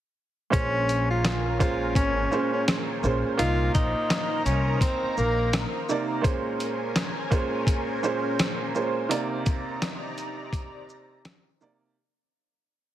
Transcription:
0.50 1.92 A#1 loud
0.50 1.36 A#2 medium
0.50 1.36 G#3 medium
0.50 1.37 C#4 medium
0.50 1.06 C#4 loud
0.50 3.36 C#4 medium
0.50 3.36 A#4 medium
0.50 1.37 C5 loud
0.50 6.21 C5 medium
0.50 3.36 G#5 medium
0.50 kick loud
0.50 closed hi-hat loud
0.89 closed hi-hat medium
0.89 shaker medium
1.10 1.57 F4 medium
1.25 cross-stick medium
1.25 snare loud
1.25 closed hi-hat medium
1.59 2.27 A#2 medium
1.59 2.27 G#3 medium
1.59 2.27 C#4 medium
1.59 1.92 F4 medium
1.59 2.27 C5 loud
1.59 kick medium
1.59 closed hi-hat medium
1.59 shaker soft
1.95 2.24 G#1 loud
1.95 2.49 C#4 medium
1.95 kick medium
1.95 closed hi-hat medium
2.31 2.98 A#2 medium
2.31 2.99 G#3 medium
2.31 2.99 C#4 medium
2.31 2.99 C5 loud
2.31 shaker medium
2.53 2.66 C#4 medium
2.68 cross-stick medium
2.68 snare loud
2.68 closed hi-hat medium
3.03 3.20 A#1 loud
3.03 3.36 A#2 medium
3.03 3.37 G#3 medium
3.03 3.37 C#4 medium
3.03 3.37 C5 medium
3.03 shaker medium
3.37 3.68 C2 loud
3.37 5.71 A#2 loud
3.37 5.71 A#3 medium
3.37 5.72 D#4 medium
3.37 6.22 D#4 medium
3.37 3.71 F4 loud
3.37 6.22 A#4 medium
3.37 5.72 D#5 loud
3.37 6.22 A#5 loud
3.37 closed hi-hat loud
3.74 3.92 A#1 medium
3.74 4.42 D#4 medium
3.74 kick loud
3.74 closed hi-hat medium
3.74 shaker medium
4.10 cross-stick loud
4.10 snare loud
4.10 closed hi-hat medium
4.45 4.74 C2 medium
4.45 4.78 C#4 medium
4.45 closed hi-hat soft
4.45 shaker medium
4.81 5.14 C4 medium
4.81 kick loud
4.81 closed hi-hat medium
5.03 muted upright bass stroke soft
5.17 5.63 A#1 medium
5.17 5.71 A#3 medium
5.17 shaker medium
5.53 cross-stick medium
5.53 snare loud
5.53 closed hi-hat medium
5.89 6.22 C3 medium
5.89 6.23 A#3 medium
5.89 6.23 D#4 medium
5.89 6.23 D5 medium
5.89 shaker medium
6.21 7.07 A#2 medium
6.21 7.08 G#3 medium
6.21 7.08 C#4 medium
6.21 9.07 C#4 loud
6.21 9.07 A#4 medium
6.21 7.08 C5 loud
6.21 11.92 C5 medium
6.21 9.07 G#5 medium
6.21 kick loud
6.21 closed hi-hat loud
6.60 closed hi-hat medium
6.60 shaker medium
6.96 cross-stick medium
6.96 snare loud
6.96 closed hi-hat medium
7.30 7.98 A#2 loud
7.30 7.98 G#3 medium
7.30 7.99 C#4 medium
7.30 7.99 C5 loud
7.30 kick medium
7.30 closed hi-hat medium
7.30 shaker medium
7.67 kick loud
7.67 closed hi-hat medium
8.03 8.70 A#2 medium
8.03 8.70 G#3 medium
8.03 8.71 C#4 medium
8.03 8.71 C5 loud
8.03 shaker medium
8.39 cross-stick medium
8.39 snare loud
8.39 closed hi-hat medium
8.75 9.08 A#2 medium
8.75 9.08 G#3 medium
8.75 9.09 C#4 medium
8.75 9.09 C5 medium
8.75 shaker medium
9.09 11.43 C3 loud
9.09 11.43 A#3 medium
9.09 11.93 D#4 medium
9.09 11.43 D#4 medium
9.09 11.93 D5 medium
9.09 11.44 D5 medium
9.09 11.93 A#5 medium
9.09 closed hi-hat loud
9.46 kick loud
9.46 closed hi-hat medium
9.46 shaker medium
9.82 cross-stick medium
9.82 snare loud
9.82 closed hi-hat medium
10.18 closed hi-hat soft
10.18 shaker soft
10.53 kick loud
10.53 closed hi-hat medium
10.89 shaker medium
11.25 cross-stick loud
11.25 snare loud
11.25 closed hi-hat medium
11.61 11.94 C3 medium
11.61 11.94 A#3 medium
11.61 11.95 D#4 medium
11.61 11.95 D5 medium
11.61 shaker medium

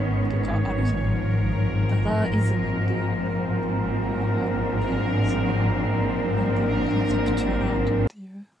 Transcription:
0.00 8.07 G#1 medium
0.00 8.07 G#2 medium
0.00 0.95 D#3 medium
0.00 0.96 G#3 medium
0.00 0.96 B3 medium
0.00 0.96 C#4 medium
0.00 0.97 C#5 medium
0.94 8.07 A#4 medium
0.98 8.07 F3 medium
1.52 8.07 C4 medium
2.48 8.07 A#3 medium
4.28 8.07 D4 medium

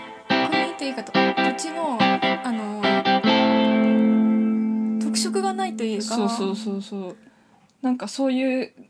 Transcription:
0.30 0.44 G3 medium
0.30 0.44 C4 medium
0.30 0.44 E4 medium
0.30 0.44 G4 medium
0.52 0.63 G3 soft
0.52 0.63 C4 soft
0.52 0.62 E4 medium
0.52 0.62 G4 medium
1.15 1.28 G3 medium
1.15 1.29 C4 medium
1.15 1.29 E4 medium
1.15 1.29 G4 medium
1.37 1.47 G3 soft
1.37 1.47 C4 medium
1.37 1.47 E4 soft
1.37 1.47 G4 medium
2.00 2.13 G3 medium
2.00 2.13 C4 medium
2.00 2.14 E4 medium
2.00 2.14 G4 medium
2.22 2.32 G3 soft
2.22 2.32 C4 medium
2.22 2.32 E4 medium
2.22 2.32 G4 medium
2.83 2.97 G3 medium
2.83 2.97 C4 medium
2.83 2.98 E4 medium
2.83 2.98 G4 medium
3.05 3.16 G3 soft
3.05 3.16 C4 soft
3.05 3.16 E4 medium
3.05 3.15 G4 medium
3.24 6.74 A3 medium
3.24 6.76 C4 medium
3.24 6.78 E4 medium
3.29 6.79 A4 medium

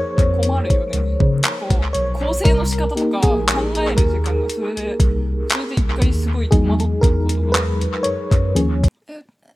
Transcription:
0.00 2.47 F3 medium
0.00 2.47 A#3 soft
0.00 2.47 D#4 medium
0.00 2.47 G#4 medium
0.00 2.44 A#4 loud
0.00 2.47 C5 medium
0.00 1.39 C#5 loud
0.18 0.60 F2 medium
0.18 kick medium
0.18 closed hi-hat soft
0.43 closed hi-hat medium
0.70 kick medium
0.70 closed hi-hat soft
0.93 1.15 C#2 medium
0.93 closed hi-hat medium
1.20 1.39 C#3 medium
1.20 kick medium
1.43 clap loud
1.43 closed hi-hat medium
1.70 1.90 C#2 medium
1.70 kick medium
1.70 closed hi-hat soft
1.93 2.36 B1 medium
1.93 2.41 C#5 loud
1.93 closed hi-hat medium
2.44 2.87 C2 loud
2.44 3.25 A#4 loud
2.44 kick loud
2.44 closed hi-hat medium
2.73 closed hi-hat soft
2.96 3.65 A#3 soft
2.96 3.66 D#4 medium
2.96 3.65 G4 medium
2.96 closed hi-hat medium
3.23 3.98 A#1 medium
3.23 3.93 G#4 medium
3.23 kick medium
3.23 closed hi-hat medium
3.48 clap loud
3.48 closed hi-hat medium
3.75 closed hi-hat soft
3.97 4.39 D#2 medium
3.97 5.97 A#4 medium
3.97 kick medium
3.97 closed hi-hat medium
4.26 closed hi-hat soft
4.50 closed hi-hat medium
4.77 4.86 C2 soft
4.77 closed hi-hat soft
5.00 5.41 C2 medium
5.00 kick medium
5.00 closed hi-hat medium
5.50 clap loud
5.50 closed hi-hat medium
5.77 6.01 C2 medium
5.77 kick medium
5.77 closed hi-hat soft
6.02 6.43 D#2 medium
6.02 kick medium
6.02 closed hi-hat medium
6.51 6.94 E2 loud
6.51 8.51 F#3 medium
6.51 8.51 G#3 soft
6.51 8.52 D#4 medium
6.51 7.04 G#4 medium
6.51 kick loud
6.51 closed hi-hat medium
6.80 closed hi-hat soft
7.01 7.86 E2 medium
7.01 7.55 A#4 medium
7.01 kick loud
7.01 closed hi-hat medium
7.29 closed hi-hat medium
7.52 8.05 B4 medium
7.52 clap loud
7.52 closed hi-hat medium
7.81 closed hi-hat soft
8.03 8.16 F#2 soft
8.03 8.88 C#5 medium
8.03 closed hi-hat medium
8.31 8.51 F#2 medium
8.31 kick medium
8.31 closed hi-hat soft
8.55 8.88 D#2 loud
8.55 8.88 F3 medium
8.55 8.88 C#4 medium
8.55 8.88 G#4 soft
8.55 closed hi-hat medium
8.84 kick medium
8.84 closed hi-hat soft

